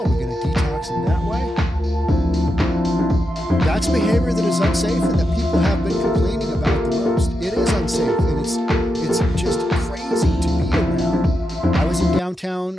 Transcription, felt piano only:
X:1
M:4/4
L:1/16
Q:"Swing 16ths" 1/4=118
K:Dm
V:1 name="Felt piano"
z16 | [F,CDE]4 [F,CDE]3 [F,CDE] z3 [F,CDE]3 [F,CDE] [F,CDE] | [F,CDE]4 [F,CDE]3 [F,CDE] z3 [F,CDE]3 [B,FGA] [B,FGA] | [B,FGA]4 [B,FGA]3 [B,FGA] z3 [B,FGA]3 [B,FGA] [B,FGA] |
[B,FGA]4 [B,FGA]3 [B,FGA] z2 [B,FGA]4- [B,FGA] [B,FGA] | [F,CDE]4 [F,CDE]3 [F,CDE] z3 [F,CDE]3 [F,CDE] [F,CDE] |]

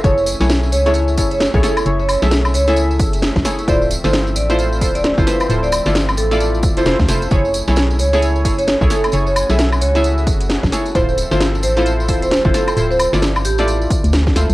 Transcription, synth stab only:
X:1
M:4/4
L:1/16
Q:"Swing 16ths" 1/4=132
K:F#m
V:1 name="Synth stab"
[EGAc] z2 [EGAc] z3 [EGAc]3 [EGAc] z2 [EGAc] [EGAc] z | [EGAc] z2 [EGAe] z3 [EGAe]6- [EGAe] [EGAc] z | [E=FA=c] z2 [EFAc] z3 [EFAc]3 [EFAc] z2 [EFAc] [EFAc] z | [E=FA=c] z2 [EFAd] z3 [EFAd]4 [EFAc] [EFAc] z [EFAc] z |
[EGAc] z2 [EGAc] z3 [EGAc]3 [EGAc] z2 [EGAc] [EGAc] z | [EGAc] z2 [EGAe] z3 [EGAe]6- [EGAe] [EGAc] z | [E=FA=c] z2 [EFAc] z3 [EFAc]3 [EFAc] z2 [EFAc] [EFAc] z | [E=FA=c] z2 [EFAd] z3 [EFAd]6- [EFAd] [EFAc] z |]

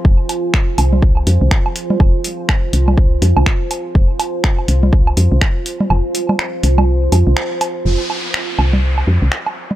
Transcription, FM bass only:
X:1
M:4/4
L:1/16
Q:"Swing 16ths" 1/4=123
K:Fm
V:1 name="FM bass" clef=bass
F,,, z4 z C,,4 F,, C,, z4 | F,,, z4 z C,,4 F,, C,, z4 | F,,, z4 z C,,4 F,, C,, z4 | F,,, z4 z C,,4 F,, C,, z4 |
F,,, z4 z C,,4 F,, C,, z4 |]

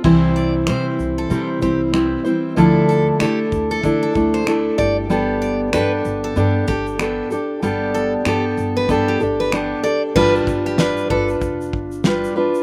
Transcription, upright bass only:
X:1
M:4/4
L:1/16
Q:"Swing 16ths" 1/4=95
K:Gmix
V:1 name="Upright bass" clef=bass
C,,4 C,2 C,,2 C,2 C,,4 z2 | D,,4 D,2 D,,2 D,2 D,,4 G,,,2- | G,,,4 G,,2 G,,,2 G,,2 G,,,4 z2 | G,,,4 G,,2 G,,,2 G,,2 G,,,4 z2 |
G,,,2 G,,,3 z G,,,2 F,,,2 G,,,4 z2 |]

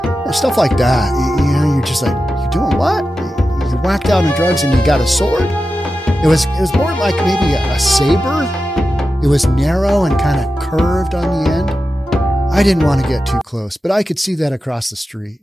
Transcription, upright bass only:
X:1
M:6/8
L:1/8
Q:3/8=89
K:none
V:1 name="Upright bass" clef=bass
F,,3 C,,3 | F,,3 C,,3 | F,,3 C,,3 | F,,3 C,,3 |
F,,3 C,,3 | F,,3 C,,3 | F,,3 C,,3 | C,,3 C,,3 |
C,,3 C,,3 | C,,3 C,,3 |]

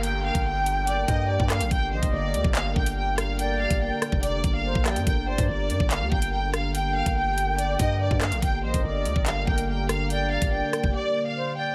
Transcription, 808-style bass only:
X:1
M:4/4
L:1/16
Q:1/4=143
K:Gm
V:1 name="808-style bass" clef=bass
G,,,3 G,,,6- G,,, G,,3 G,,2 B,,, | G,,,2 B,,, G,,, G,,,2 D,, G,,,3 G,,,6- | G,,,3 G,,,2 z2 F,,,3 G,,,3 B,,,2 G,, | G,,,3 G,, G,,,2 G,, G,,,2 D,, G,,,6- |
G,,,3 G,,,6- G,,, G,,3 G,,2 B,,, | G,,,2 B,,, G,,, G,,,2 D,, G,,,3 G,,,6- | G,,,3 G,,,2 z2 F,,, z8 |]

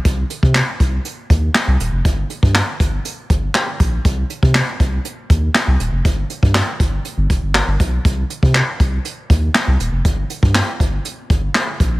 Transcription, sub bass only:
X:1
M:4/4
L:1/16
Q:1/4=120
K:Cm
V:1 name="Sub bass" clef=bass
C,,2 z C,2 z C,,2 z2 E,,2 z C,, E,,, F,,, | G,,,2 z G,,2 z G,,,2 z2 G,,,2 z2 B,,,2 | C,,2 z C,2 z C,,2 z2 E,,2 z C,, E,,, F,,, | G,,,2 z G,,2 z G,,,2 z G,,, F,,, G,,,2 G,,, =B,,,2 |
C,,2 z C,2 z C,,2 z2 E,,2 z C,, E,,, F,,, | G,,,2 z G,,2 z G,,,2 z2 G,,,2 z2 B,,,2 |]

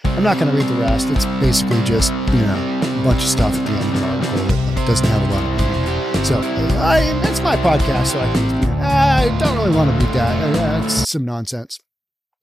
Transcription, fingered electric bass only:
X:1
M:4/4
L:1/16
Q:1/4=108
K:Cmix
V:1 name="Fingered electric bass" clef=bass
z16 | z16 | C,,2 z C,,3 C,,3 E,,,2 z G,,,2 z A,,, | C,,3 C,,3 C,,3 C,, z A,,,3 D,,,2 |
D,,,2 z D,,,3 D,,,3 F,,,2 z A,,,2 z C,, |]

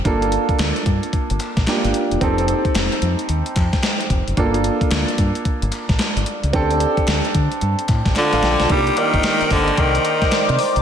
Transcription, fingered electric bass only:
X:1
M:4/4
L:1/16
Q:"Swing 16ths" 1/4=111
K:Gm
V:1 name="Fingered electric bass" clef=bass
G,,,3 z D,, z G,, z2 G,,, z B,,, z G,,, z =E,,, | F,,,3 z F,,, z F,, z E,, z F,, z3 F,,, ^F,,, | G,,,3 z D,, z G,, z2 G,,, z B,,, z G,,, z ^C,, | D,,3 z D,, z D, z G,, z A,, A,,, z A,,, B,,, =B,,, |
C,,2 z G,,, z2 G,,,2 C,,2 z3 C, z =B,,, |]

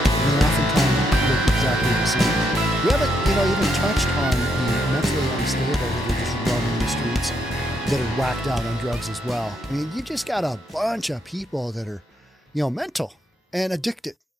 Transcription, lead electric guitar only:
X:1
M:4/4
L:1/16
Q:1/4=85
K:Am
V:1 name="Lead electric guitar"
z6 g2 g6 e2- | e2 f2 f8 z4 | z6 ^g2 g6 e2- | e2 e2 e8 z4 |
z8 d' z d' c' a c' a2 |]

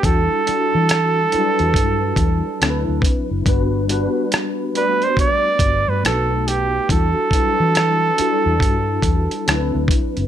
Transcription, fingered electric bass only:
X:1
M:4/4
L:1/16
Q:"Swing 16ths" 1/4=70
K:Em
V:1 name="Fingered electric bass" clef=bass
E,, z2 E,3 z E,, G,,2 E,, z D,, D,, z F,,, | G,,,3 z6 z G,,, G,, B,,,4 | E,, z2 E,3 z E,, G,,2 E,, z D,, D,, z F,,, |]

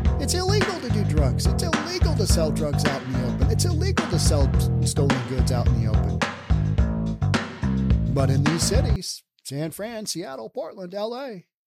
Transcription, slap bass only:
X:1
M:4/4
L:1/16
Q:1/4=107
K:Am
V:1 name="Slap bass" clef=bass
E,,,3 ^G,,, z2 G,,,2 E,,,2 E,,,2 z2 G,,,2 | A,,,3 G,,, z2 A,,,2 G,,,2 E,,,2 z G,,, G,,, F,,, | E,,,3 ^G,,, z2 G,,,2 E,,,2 E,,,2 z2 G,,,2 | A,,,3 G,,, z2 C,,2 A,,,2 G,,,2 z A,,, G,,, F,,, |]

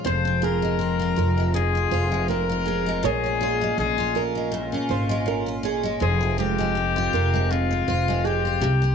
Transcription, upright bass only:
X:1
M:4/4
L:1/16
Q:"Swing 16ths" 1/4=80
K:Fm
V:1 name="Upright bass" clef=bass
F,,,6 F,,,4 F,,,6 | B,,,4 B,,,4- B,,, z A,,,6 | F,,,6 F,,,4 F,,,4 C,,2 |]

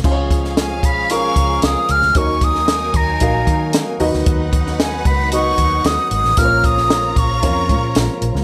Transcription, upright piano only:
X:1
M:4/4
L:1/8
Q:1/4=114
K:Dbmix
V:1 name="Upright piano"
[D,DFA=cd]3 z [DFAB]3 z | [E,EGBde]3 z [EGBf]3 [^D,^D^F=B^d]- | [^D,^D^F=B^d]2 z2 [DFBd]3 z | [B,,DFBcd]3 z [DFBd]3 z |]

